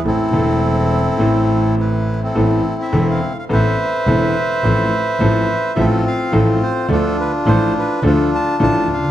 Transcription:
<<
  \new Staff \with { instrumentName = "Bandoneon" } { \time 4/4 \key a \minor \tempo 4 = 105 << { a'2. b'8. a'16~ | a'8. e''8 f''8 f''16 e''2~ | e''2 a'8 f''8 a'8 c''8 | a'8 b'8 c''8 b'8 a'8 a''8 a''8 f''8 | } \\ { <c' e'>2. e'8. <c' e'>16~ | <c' e'>4.~ <c' e'>16 r16 <b' c''>2~ | <b' c''>2 <c' f'>2 | <d' f'>2 <d' f'>2 | } >> }
  \new Staff \with { instrumentName = "Grand piano" } { \clef bass \time 4/4 \key a \minor <a,, a, e a c' a'>8 <e,, e, e a c' a'>4. <a,, a, e a c' a'>2 | <a,, a, e b c' a'>8 r8 <e,, e, e b c' a'>8 r8 <a,, a, e b c' a'>8 r8 <e,, e, e b c' a'>8 r8 | <a,, a, f a c' a'>8 r8 <a,, a, f a c' a'>8 r8 <a,, a, f a c' a'>8 r8 <a,, a, f a c' a'>8 r8 | <d, d f a d' a'>8 r8 <a,, a, f a d' a'>8 r8 <d, d f a d' a'>8 r8 <a,, a, f a d' a'>8 r32 cis,32 d,32 r32 | }
  \new Staff \with { instrumentName = "Double bass" } { \clef bass \time 4/4 \key a \minor a,,8 e,,4. a,,2 | a,,8 r8 e,,8 r8 a,,8 r8 e,,8 r8 | a,,8 r8 a,,8 r8 a,,8 r8 a,,8 r8 | d,8 r8 a,,8 r8 d,8 r8 a,,8 d,8 | }
>>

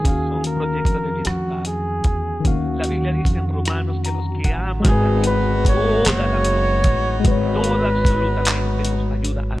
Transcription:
<<
  \new Staff \with { instrumentName = "Flugelhorn" } { \time 6/8 \key gis \dorian \tempo 4. = 50 gis'8 ais'4 fis'8 gis'4 | fis'2~ fis'8 r8 | gis'8 b'8 cis''8 cis''4. | b'2~ b'8 r8 | }
  \new Staff \with { instrumentName = "Tine electric piano" } { \time 6/8 \key gis \dorian << { r2. | r2 ais''8 fis''8 | r2. | r2. | } \\ { <dis cis' fis' eis''>2. | <dis cis' fis' eis''>2. | <gis fis' gis' b'>2. | <gis fis' b' cis''>2. | } >> }
  \new Staff \with { instrumentName = "Horn section" } { \time 6/8 \key gis \dorian r2. | r2. | <b dis' fis'>2.~ | <b dis' fis'>2~ <b dis' fis'>8 r8 | }
  \new Staff \with { instrumentName = "Upright bass" } { \clef bass \time 6/8 \key gis \dorian dis,4 eis,8 eis,4 e,8 | dis,4 eis,4. a,,8 | gis,,4. fis,,4 a,,8 | gis,,2. | }
  \new DrumStaff \with { instrumentName = "Drums" } \drummode { \time 6/8 <hh bd>8 hh8 <hh bd>8 <hh ss>8 hh8 <hh bd>8 | <hh bd>8 hh8 <hh bd>8 <hh ss>8 hh8 <hh bd>8 | <hh bd>8 hh8 <hh bd>8 <hc hh>8 hh8 <hh bd>8 | <hh bd>8 hh8 <hh bd>8 <hc hh>8 hh8 hh8 | }
>>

